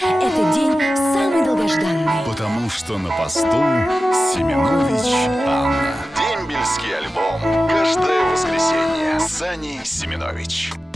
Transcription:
Already playing: trombone F#4
0.03 clean electric guitar A3 D#4 G#4
0.17 muted clean electric guitar stroke
0.29 trombone D#4, muted clean electric guitar stroke
0.43 clean electric guitar A3 D#4 A4
0.55 muted clean electric guitar stroke
0.68 muted clean electric guitar stroke
0.79 clean electric guitar A3 D#4 G#4, trombone C#4
0.93 muted clean electric guitar stroke
1.05 muted clean electric guitar stroke
1.18 clean electric guitar A3 D#4 G#4
1.31 clean electric guitar C#4 E4 A4, trombone E4
1.45 trombone D#4, muted clean electric guitar stroke
1.56 muted clean electric guitar stroke
1.70 clean electric guitar C#4 E4 A4
1.82 trombone E4, muted clean electric guitar stroke
1.95 muted clean electric guitar stroke
2.06 clean electric guitar C#4 E4 A4
2.21 muted clean electric guitar stroke
2.32 muted clean electric guitar stroke
2.45 clean electric guitar A3 E4 G#4
2.58 muted clean electric guitar stroke
2.71 muted clean electric guitar stroke
2.98 muted clean electric guitar stroke
3.09 clean electric guitar A3 E4 G#4
3.24 muted clean electric guitar stroke
3.35 clean electric guitar C#4 E4 A4, trombone E4
3.61 clean electric guitar C#4 E4 A4
3.74 clean electric guitar C#4 E4 A4
3.86 trombone F#4, muted clean electric guitar stroke
4.00 trombone F#4, muted clean electric guitar stroke
4.11 clean electric guitar C#4 E4 A4
4.25 clean electric guitar C#4 E4 A4
4.36 trombone E4, muted clean electric guitar stroke
4.49 clean electric guitar C#4 E4 A4, trombone C#4
4.61 clean electric guitar C#4 E4 A4
4.75 muted clean electric guitar stroke
4.88 trombone A3, muted clean electric guitar stroke
5.01 trombone B3, muted clean electric guitar stroke
5.12 clean electric guitar C#4 E4 A4
5.26 muted clean electric guitar stroke
5.38 clean electric guitar C#4 E4 A4, trombone C#4
5.64 clean electric guitar C#4 E4 A4
5.77 clean electric guitar C#4 E4 A4
5.89 muted clean electric guitar stroke
6.03 muted clean electric guitar stroke
6.16 clean electric guitar C#4 E4 A4
6.28 clean electric guitar C#4 E4 A4
6.41 muted clean electric guitar stroke
6.54 clean electric guitar C#4 E4 A4
6.66 clean electric guitar C#4 E4 A4
6.79 muted clean electric guitar stroke
6.92 muted clean electric guitar stroke
7.05 muted clean electric guitar stroke
7.17 clean electric guitar C#4 E4 A4
7.30 muted clean electric guitar stroke
7.42 clean electric guitar C#4 E4 A4, trombone E4
7.67 clean electric guitar C#4 E4 A4, trombone E4
7.81 clean electric guitar C#4 E4 A4
7.92 trombone F#4, muted clean electric guitar stroke
8.06 trombone F#4, muted clean electric guitar stroke
8.18 clean electric guitar C#4 E4 A4
8.31 clean electric guitar C#4 E4 A4
8.44 trombone E4, muted clean electric guitar stroke
8.57 clean electric guitar C#4 E4 A4
8.69 clean electric guitar C#4 E4 A4
8.82 muted clean electric guitar stroke
8.94 trombone D#4, muted clean electric guitar stroke
9.07 muted clean electric guitar stroke
9.19 clean electric guitar C#4 E4 A4, trombone E4

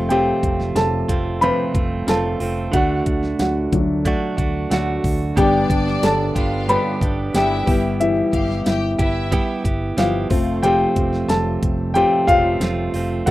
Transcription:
Already playing: fingered electric bass F1, grand piano F3 A3 C4 G4 F5, clean electric guitar A3 C4 F4
0.09 clean electric guitar F2 C3 F3 A3 C4 F4, grand piano G4 G5, closed hi-hat
0.43 fingered electric bass F1, kick, closed hi-hat
0.60 snare
0.75 fingered electric bass F1, grand piano A4 A5, snare, closed hi-hat
1.08 fingered electric bass F1, clean electric guitar F3 A3 C4 F4, kick, closed hi-hat
1.41 clean electric guitar F2 C3 F3 A3 C4 F4, grand piano B4 B5, closed hi-hat
1.74 fingered electric bass F1, clean electric guitar F3 A3 C4 F4, kick, closed hi-hat
2.07 fingered electric bass F1, clean electric guitar F3 A3 C4 F4, grand piano A4 A5, snare, closed hi-hat
2.40 fingered electric bass F1, clean electric guitar F3 A3 C4 F4, open hi-hat
2.72 fingered electric bass D2, clean electric guitar D3 A3 D4, grand piano F#4 F#5, kick, closed hi-hat
2.77 clean electric guitar F#4
3.06 fingered electric bass D2, kick, closed hi-hat
3.23 snare
3.39 fingered electric bass D2, grand piano F#4 F#5, snare, closed hi-hat
3.72 fingered electric bass D2, grand piano F#3 A3 D4, kick, closed hi-hat
4.05 clean electric guitar D3 A3 D4 F#4, kick, closed hi-hat
4.37 fingered electric bass D2, clean electric guitar A3 D4 F#4, kick, closed hi-hat
4.70 fingered electric bass D2, clean electric guitar D3 A3 D4 F#4, grand piano F#4 F#5, snare, closed hi-hat
5.04 fingered electric bass D2, kick, open hi-hat
5.36 fingered electric bass G1, clean electric guitar G2 D3 G3 B3 D4 G4, grand piano G3 B3 D4 G4 G5, violin section D4 D5, kick, closed hi-hat
5.70 fingered electric bass G1, kick, closed hi-hat
5.87 snare
6.02 fingered electric bass G1, grand piano A4 A5, snare, closed hi-hat
6.35 fingered electric bass G1, clean electric guitar G3 B3 D4 G4, violin section F4 F5, kick, closed hi-hat
6.68 clean electric guitar G2 D3 G3 B3 D4 G4, grand piano B4 B5, closed hi-hat
7.01 fingered electric bass G1, clean electric guitar G3 B3 D4 G4, kick, closed hi-hat
7.34 fingered electric bass G1, clean electric guitar G3 B3 D4 G4, violin section E4 E5, grand piano G4 G5, snare, closed hi-hat
7.66 fingered electric bass G1, grand piano G3 B3 E4, clean electric guitar B3 E4 G4, kick, open hi-hat
7.72 clean electric guitar G3
8.00 grand piano E3 E5, closed hi-hat
8.33 fingered electric bass G1, violin section G4 F5, kick, closed hi-hat
8.50 snare
8.66 fingered electric bass G1, grand piano E4 E5, violin section G4 G5, snare, closed hi-hat
8.99 fingered electric bass G1, clean electric guitar B3 E4 G4, violin section E4 E5, kick, closed hi-hat
9.31 clean electric guitar G3 B3 E4 G4, kick, closed hi-hat
9.64 fingered electric bass G1, clean electric guitar B3 E4 G4, kick, closed hi-hat
9.97 fingered electric bass G1, grand piano F3 F5, clean electric guitar G3 B3 E4 G4, snare, closed hi-hat
10.30 fingered electric bass F1, clean electric guitar F3 A3 C4 F4, grand piano A3 C4 F4, kick, open hi-hat
10.62 clean electric guitar F2 C3 F3 A3, grand piano G4 G5, closed hi-hat
10.66 clean electric guitar C4 F4
10.96 fingered electric bass F1, kick, closed hi-hat
11.13 snare
11.28 fingered electric bass F1, grand piano A4 A5, snare, closed hi-hat
11.62 fingered electric bass F1, kick, closed hi-hat
11.94 clean electric guitar F2 C3 F3 A3 C4 F4, grand piano G4 G5, closed hi-hat
12.27 fingered electric bass F1, clean electric guitar F3 A3 C4 F4, grand piano F4 F5, kick, closed hi-hat
12.60 fingered electric bass F1, clean electric guitar F3 A3 C4 F4, snare, closed hi-hat
12.94 fingered electric bass F1, clean electric guitar F3 A3 C4 F4, open hi-hat
13.26 fingered electric bass D2, clean electric guitar D3 A3, grand piano A3 D4 F#4 F#5, kick, closed hi-hat

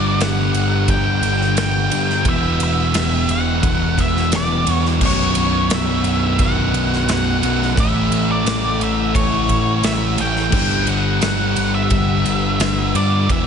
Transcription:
Already playing: picked electric bass G1, distorted electric guitar G2 D3 G3, string machine D3 G3 B3 G4 B4, lead electric guitar D5
0.19 picked electric bass G1, lead electric guitar F#5, snare, ride
0.54 picked electric bass G1, ride
0.88 picked electric bass G1, lead electric guitar G5, kick, ride
1.22 picked electric bass G1, ride
1.41 snare
1.57 picked electric bass G1, lead electric guitar G5, snare, ride
1.90 picked electric bass G2, distorted electric guitar D3 G3, ride
1.94 distorted electric guitar G2
2.10 snare
2.24 picked electric bass E1, distorted electric guitar E2 B2 E3, string machine E4, kick, ride
2.29 lead electric guitar E5
2.60 picked electric bass E1, lead electric guitar E5, ride
2.94 picked electric bass E1, snare, ride
3.29 picked electric bass E1, lead electric guitar F#5, ride
3.63 picked electric bass E1, kick, ride
3.98 picked electric bass E1, lead electric guitar E5, kick, ride
4.16 snare
4.32 picked electric bass E1, snare, ride
4.36 lead electric guitar D5
4.66 picked electric bass E2, distorted electric guitar B2 E3, ride
4.70 distorted electric guitar E2, lead electric guitar C#5
4.85 snare
5.01 picked electric bass B0, distorted electric guitar B1 F#2 B2, string machine F#3 B3 C#4 D4, kick, crash
5.05 lead electric guitar C#5
5.35 picked electric bass B0, ride
5.70 picked electric bass B0, snare, ride
5.75 lead electric guitar E5
6.04 picked electric bass B0, ride
6.39 picked electric bass B0, lead electric guitar F#5, kick, ride
6.73 picked electric bass B0, ride
6.93 snare
7.07 picked electric bass B0, lead electric guitar F#5, snare, ride
7.42 picked electric bass B1, distorted electric guitar F#2 B2, ride
7.46 distorted electric guitar B1
7.62 snare
7.76 picked electric bass A1, distorted electric guitar A2 E3, string machine C#3 E3 A3 E4 A4, lead electric guitar E5, kick, ride
7.81 distorted electric guitar A3
8.11 picked electric bass A1, ride
8.31 lead electric guitar D5
8.45 picked electric bass A1, snare, ride
8.79 picked electric bass A1, ride
8.83 lead electric guitar E5
9.15 picked electric bass A1, lead electric guitar C#5, kick, ride
9.49 picked electric bass A1, kick, ride
9.83 picked electric bass A1, lead electric guitar E5, snare, ride
10.17 picked electric bass A1, distorted electric guitar E3 A3, lead electric guitar G5, ride
10.22 distorted electric guitar A2
10.36 snare
10.51 picked electric bass G1, distorted electric guitar G2 D3 G3, string machine D3 G3 B3 G4 B4, kick, crash
10.87 picked electric bass G1, lead electric guitar F#5, ride
11.21 picked electric bass G1, snare, ride
11.56 picked electric bass G1, ride
11.75 lead electric guitar E5
11.90 picked electric bass G1, kick, ride
12.25 picked electric bass G1, ride
12.59 picked electric bass G1, snare, ride
12.94 picked electric bass G2, distorted electric guitar G2 D3 G3, lead electric guitar D5, ride
13.27 picked electric bass E1, distorted electric guitar E2 B2, string machine E4, kick, ride
13.32 distorted electric guitar E3, lead electric guitar E5

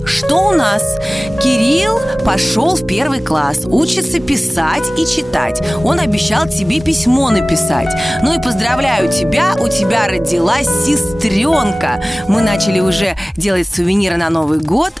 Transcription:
Already playing: tine electric piano G#2 B2 D#3 F#3 G#4 B4
0.23 tine electric piano C#5
0.52 tine electric piano D#5
1.08 tine electric piano F#3 G#3 C#4 A#4
1.38 tine electric piano C#5
1.96 tine electric piano C5
2.18 tine electric piano B2 F#3
2.23 tine electric piano C4 D#4
2.29 tine electric piano A4
3.64 tine electric piano F#3 B3 F#4
4.78 tine electric piano B4
5.34 tine electric piano D#5
5.58 tine electric piano E2 E3 F#3
5.62 tine electric piano D#3 G#4
7.28 tine electric piano E3 C#4 F#4 E5
7.86 tine electric piano F#5
8.70 tine electric piano D#5
8.98 tine electric piano B2 F#3 B3 D4 E4 A4 D5
9.56 tine electric piano C#5
9.83 tine electric piano B4
10.62 tine electric piano E2 E3
10.67 tine electric piano F#3 D4 B4
10.73 tine electric piano G#4
11.53 tine electric piano F#5
12.33 tine electric piano A2 E3 D#5, saxophone section C#4 G#4 B4
12.38 tine electric piano G#3 C#4 E5
12.44 tine electric piano B4

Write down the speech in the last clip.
Что у нас? Кирилл пошел в первый класс, учится писать и читать. Он обещал тебе письмо написать. Ну и поздравляю тебя, у тебя родилась сестренка. Мы начали уже делать сувениры на Новый год.